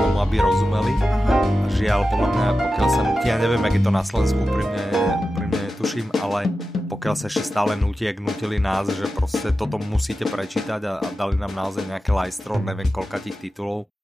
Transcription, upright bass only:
X:1
M:3/4
L:1/8
Q:"Swing" 1/4=131
K:Cphr
V:1 name="Upright bass" clef=bass
F,,,2 G,,,2 A,,,2 | G,,,2 =A,,,2 =B,,, z | C,, z E,,2 G,, z | C,,2 =E,,2 _E,,2 |
[K:Ab] z6 | z6 | z6 | z6 |
z6 | z6 |]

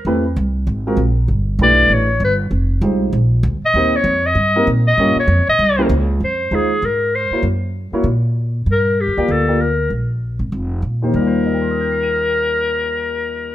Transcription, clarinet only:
X:1
M:4/4
L:1/8
Q:"Swing" 1/4=195
K:Eb
V:1 name="Clarinet"
z8 | z2 d2 _d2 =B z | z6 z e- | e _d2 e3 z e- |
e _d2 e3 z2 | c2 A2 B2 c2 | z8 | B2 G2 =A2 B2 |
z8 | B8- | B8 |]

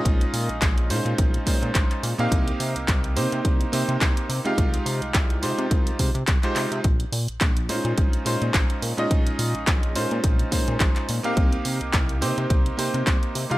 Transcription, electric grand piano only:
X:1
M:4/4
L:1/16
Q:"Swing 16ths" 1/4=106
K:Bbdor
V:1 name="Electric grand piano"
[A,DEFe]6 [A,DEFc]4 [A,DEFc]4- [A,DEFc] [B,CEGf]- | [B,CEGf]6 [B,CEGc]4 [B,CEGc]4- [B,CEGc] [A,EFGf]- | [A,EFGf]6 [A,EFGc]4 [A,EFGc] z2 [A,EFGc]3 | z6 [A,DEFc]4 [A,DEFc]4- [A,DEFc] [A,DEFe]- |
[A,DEFe]6 [A,DEFc]4 [A,DEFc]4- [A,DEFc] [B,CEGf]- | [B,CEGf]6 [B,CEGc]4 [B,CEGc]4- [B,CEGc] [A,EFGf] |]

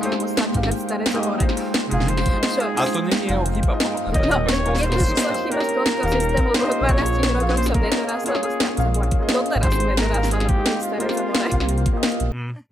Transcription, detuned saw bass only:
X:1
M:4/4
L:1/16
Q:1/4=175
K:Fm
V:1 name="Detuned saw bass" clef=bass
z6 A,,,2 z8 | z6 F,,,4 F,,, z4 z | z6 F,,,4 z4 z E,,,- | E,,,6 E,,,4 E,,, z4 z |
z6 E,,,4 z4 z B,,,- | B,,,6 B,,,4 B,,, z4 z | z6 B,,,4 z4 z A,,,- | A,,,6 A,,,4 A,,, z4 z |
z6 C,,4 z4 B,,, G,,, |]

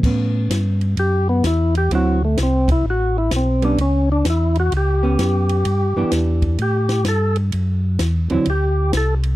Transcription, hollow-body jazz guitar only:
X:1
M:4/4
L:1/8
Q:"Swing" 1/4=128
K:Amix
V:1 name="Hollow-body jazz guitar"
[B,C]4- [B,C] z3 | [D,F,=CE] z6 [G,B,^C] | z4 z [B,C]3 | z [E,B,DG]3 z4 |
z3 [D,F,=CE] z4 |]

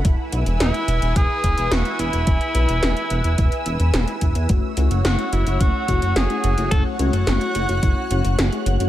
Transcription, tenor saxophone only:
X:1
M:4/4
L:1/8
Q:1/4=108
K:F#m
V:1 name="Tenor saxophone"
z2 E2 G2 F E- | E6 z2 | z2 F E F2 G2 | A F6 z |]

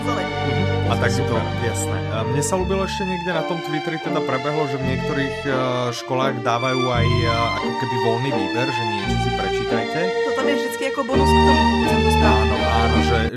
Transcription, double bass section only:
X:1
M:3/4
L:1/16
Q:1/4=83
K:Gm
V:1 name="Double bass section" clef=bass
G,,,8- G,,,3 z | [K:Dm] D,,4 z8 | F,,,4 z8 | G,,,4 z8 |
B,,,4 z8 | [K:Eblyd] E,,4 E,,4 E,,4 |]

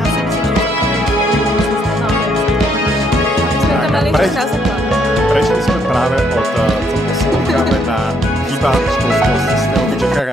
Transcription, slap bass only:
X:1
M:4/4
L:1/16
Q:1/4=118
K:Alyd
V:1 name="Slap bass" clef=bass
A,,,3 C,, z2 B,,,2 z2 C,,2 z2 G,,,2 | A,,,3 B,,, z2 C,,2 E,, z E,, C,, E,, z F,,, G,,, | A,,,2 z A,,, z2 C,,2 G,,,2 A,,,2 B,,,2 E,,,2 | E,,,2 z E,,, z2 G,,,2 z E,,, E,,2 D,,2 F,,,2 |
E,,,2 z E,,, z2 A,,,2 F,,,2 G,,,2 A,,,2 B,,,2 |]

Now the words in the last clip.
já si myslím, že celkově je chybný ten systém No. toho, jak se to jako řeší. No my sme Tak to a mali preš- ešte na základnej. Prešli sme práve od, eh, co posloucháme, na chyba školského systému v Čechách